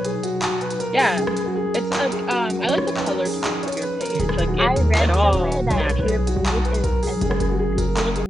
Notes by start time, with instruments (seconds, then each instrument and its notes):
Already playing: tine electric piano B2 F#3 D#4
0.05 grand piano G#4, closed hi-hat
0.23 grand piano F#4, closed hi-hat
0.42 grand piano F#4, clap, closed hi-hat
0.61 grand piano B4, closed hi-hat
0.70 closed hi-hat
0.80 grand piano A#4, closed hi-hat
0.99 grand piano G#4, open hi-hat
1.13 tine electric piano F#3
1.18 tine electric piano C#4, grand piano G#4, closed hi-hat
1.22 tine electric piano A#4
1.27 cross-stick
1.37 closed hi-hat
1.46 grand piano F#4
1.55 grand piano G#4
1.74 grand piano A#4, closed hi-hat
1.93 clap, closed hi-hat
2.12 grand piano G#4, closed hi-hat
2.31 grand piano F#4, closed hi-hat
2.48 tine electric piano F#3 C#4, closed hi-hat
2.53 tine electric piano A#4
2.64 tine electric piano F3
2.69 tine electric piano C#4, grand piano C#5, closed hi-hat
2.74 tine electric piano D#4
2.78 cross-stick
2.88 closed hi-hat
2.97 grand piano B4, clap
3.06 grand piano A#4, closed hi-hat
3.25 grand piano G#4, open hi-hat
3.44 grand piano G#4, clap, closed hi-hat
3.63 grand piano C#5, closed hi-hat
3.68 closed hi-hat
3.72 closed hi-hat
3.77 closed hi-hat
3.82 grand piano B4, closed hi-hat
4.01 grand piano A#4, closed hi-hat
4.05 closed hi-hat
4.10 closed hi-hat
4.15 tine electric piano D#3, closed hi-hat
4.20 808-style bass D#1, tine electric piano F#3, grand piano G#4, closed hi-hat
4.24 tine electric piano D#4
4.29 cross-stick
4.38 808-style bass D#1, closed hi-hat
4.48 grand piano F#4
4.57 grand piano G#4
4.76 808-style bass D#2, grand piano A#4, closed hi-hat
4.95 clap, closed hi-hat
5.14 grand piano G#4, closed hi-hat
5.33 808-style bass D#1, grand piano F#4, closed hi-hat
5.52 closed hi-hat
5.66 tine electric piano B2
5.70 808-style bass B1, tine electric piano F#3, grand piano C#5, closed hi-hat
5.75 tine electric piano D#4
5.80 cross-stick
5.89 closed hi-hat
5.99 808-style bass B1, grand piano B4
6.08 grand piano G#4, closed hi-hat
6.27 grand piano F#4, closed hi-hat
6.37 808-style bass B1
6.46 grand piano F#4, clap, closed hi-hat
6.65 grand piano B4, closed hi-hat
6.74 closed hi-hat
6.84 808-style bass B1, grand piano A#4, closed hi-hat
7.03 grand piano G#4, open hi-hat
7.16 tine electric piano F#3
7.21 808-style bass F#1, tine electric piano C#4, grand piano G#4, closed hi-hat
7.26 tine electric piano A#4
7.31 cross-stick
7.40 808-style bass F#1, closed hi-hat
7.50 grand piano F#4
7.59 grand piano G#4
7.69 808-style bass G#1
7.78 808-style bass F#1, grand piano A#4, closed hi-hat
7.97 clap, closed hi-hat
8.16 grand piano G#4, closed hi-hat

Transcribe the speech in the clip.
Yeah, it's a um. I Thank like the color tones of your page. Like I it's read it somewhere all that if your page is aesthetically pleasing and